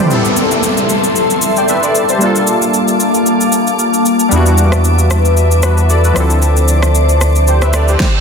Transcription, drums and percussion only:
0.10 shaker medium
0.25 shaker soft
0.37 shaker medium
0.51 shaker medium
0.63 shaker medium
0.77 shaker soft
0.89 shaker medium
1.04 shaker medium
1.16 shaker medium
1.30 shaker medium
1.42 shaker loud
1.56 shaker soft
1.68 shaker medium
1.83 shaker soft
1.95 shaker medium
2.09 shaker medium
2.21 shaker medium
2.36 shaker soft
2.47 shaker medium
2.62 shaker medium
2.74 shaker medium
2.88 shaker soft
3.00 shaker medium
3.14 shaker medium
3.26 shaker medium
3.41 shaker medium
3.52 shaker medium
3.67 shaker soft
3.79 shaker medium
3.94 shaker soft
4.06 shaker medium
4.19 shaker medium
4.32 shaker medium
4.46 shaker medium
4.58 shaker medium
4.72 cross-stick medium
4.72 shaker medium
4.84 shaker medium
4.99 shaker soft
5.11 cross-stick medium
5.11 shaker medium
5.25 shaker soft
5.37 shaker medium
5.51 shaker medium
5.63 cross-stick medium
5.63 shaker loud
5.78 shaker soft
5.90 shaker medium
6.04 shaker soft
6.16 cross-stick medium
6.16 shaker medium
6.30 shaker medium
6.42 shaker medium
6.57 shaker medium
6.68 shaker medium
6.83 cross-stick medium
6.83 shaker medium
6.95 shaker medium
7.09 shaker soft
7.21 cross-stick medium
7.21 shaker medium
7.36 shaker medium
7.47 shaker medium
7.62 cross-stick medium
7.62 shaker medium
7.73 cross-stick medium
7.73 shaker medium
7.88 shaker soft
8.00 kick loud
8.00 snare medium

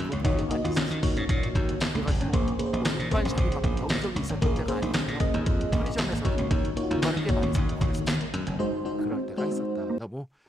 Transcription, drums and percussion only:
0.12 closed hi-hat medium
0.25 kick loud
0.25 closed hi-hat loud
0.39 closed hi-hat soft
0.51 closed hi-hat medium
0.65 closed hi-hat medium
0.76 snare loud
0.76 clap medium
0.76 closed hi-hat medium
0.76 tambourine medium
0.92 closed hi-hat soft
1.03 kick medium
1.03 open hi-hat medium
1.17 closed hi-hat soft
1.29 kick loud
1.29 closed hi-hat medium
1.43 closed hi-hat medium
1.55 kick medium
1.55 closed hi-hat medium
1.69 closed hi-hat medium
1.80 snare loud
1.80 clap medium
1.80 closed hi-hat medium
1.80 tambourine medium
1.95 closed hi-hat soft
2.08 kick loud
2.08 open hi-hat medium
2.21 closed hi-hat medium
2.33 kick loud
2.33 closed hi-hat loud
2.48 closed hi-hat soft
2.59 closed hi-hat medium
2.74 closed hi-hat medium
2.85 snare loud
2.85 clap medium
2.85 closed hi-hat medium
2.85 tambourine loud
3.00 closed hi-hat soft
3.11 kick medium
3.11 closed hi-hat medium
3.25 closed hi-hat soft
3.38 kick loud
3.38 closed hi-hat medium
3.52 closed hi-hat medium
3.64 kick medium
3.64 closed hi-hat medium
3.77 closed hi-hat medium
3.89 snare loud
3.89 clap medium
3.89 closed hi-hat medium
3.89 tambourine medium
4.04 closed hi-hat soft
4.16 closed hi-hat medium
4.29 closed hi-hat medium
4.42 kick loud
4.42 closed hi-hat medium
4.56 closed hi-hat soft
4.68 closed hi-hat medium
4.83 closed hi-hat medium
4.94 snare loud
4.94 clap medium
4.94 closed hi-hat medium
4.94 tambourine medium
5.09 closed hi-hat soft
5.20 kick medium
5.20 closed hi-hat medium
5.34 closed hi-hat soft
5.46 kick loud
5.46 closed hi-hat medium
5.61 closed hi-hat medium
5.72 kick medium
5.72 closed hi-hat medium
5.86 closed hi-hat medium
5.98 snare medium
5.98 clap medium
5.98 closed hi-hat medium
5.98 tambourine medium
6.12 closed hi-hat soft
6.25 kick medium
6.25 closed hi-hat medium
6.38 closed hi-hat medium
6.51 kick loud
6.51 closed hi-hat loud
6.65 closed hi-hat soft
6.77 closed hi-hat medium
6.91 closed hi-hat medium
7.02 snare loud
7.02 clap medium
7.02 closed hi-hat medium
7.02 tambourine medium
7.17 closed hi-hat soft
7.29 kick loud
7.29 closed hi-hat medium
7.43 closed hi-hat soft
7.55 kick loud
7.55 closed hi-hat medium
7.69 closed hi-hat medium
7.81 kick medium
7.81 closed hi-hat medium
7.95 closed hi-hat medium
8.06 snare loud
8.06 clap medium
8.06 closed hi-hat medium
8.06 tambourine medium
8.21 closed hi-hat soft
8.34 closed hi-hat medium
8.47 closed hi-hat medium

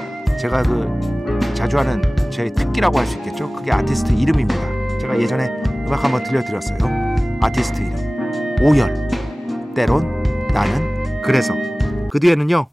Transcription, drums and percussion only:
0.25 kick medium
0.25 open hi-hat soft
0.25 shaker medium
0.63 kick loud
0.63 closed hi-hat medium
0.63 shaker medium
1.01 closed hi-hat medium
1.01 shaker medium
1.27 high woodblock medium
1.40 finger snap medium
1.40 snare loud
1.40 closed hi-hat medium
1.40 shaker medium
1.79 closed hi-hat medium
1.79 high woodblock medium
1.79 shaker medium
2.03 kick medium
2.17 kick loud
2.17 closed hi-hat medium
2.17 shaker medium
2.56 kick medium
2.56 closed hi-hat medium
2.56 shaker medium
2.93 finger snap medium
2.93 snare loud
2.93 closed hi-hat medium
2.93 shaker medium
3.32 open hi-hat soft
3.32 shaker medium
3.72 kick loud
3.72 closed hi-hat medium
4.09 kick medium
4.09 closed hi-hat medium
4.34 kick loud
4.48 finger snap medium
4.48 snare loud
4.48 closed hi-hat medium
4.89 closed hi-hat medium
5.25 closed hi-hat medium
5.64 kick medium
5.64 closed hi-hat medium
5.87 closed hi-hat soft
6.01 finger snap medium
6.01 snare loud
6.01 closed hi-hat medium
6.40 closed hi-hat medium
6.80 kick loud
6.80 closed hi-hat medium
7.17 kick medium
7.17 closed hi-hat medium
7.42 kick medium
7.56 finger snap medium
7.56 snare loud
7.56 closed hi-hat medium
7.96 closed hi-hat medium
8.33 closed hi-hat medium
8.58 kick medium
8.72 closed hi-hat medium
8.95 closed hi-hat soft
9.09 finger snap medium
9.09 snare loud
9.09 closed hi-hat medium
9.48 closed hi-hat medium
9.87 kick loud
9.87 closed hi-hat medium
10.25 kick medium
10.25 closed hi-hat medium
10.49 kick medium
10.64 finger snap medium
10.64 snare loud
10.64 closed hi-hat medium
11.04 closed hi-hat medium
11.41 closed hi-hat medium
11.63 closed hi-hat soft
11.79 kick medium
11.79 snare soft
11.79 closed hi-hat medium

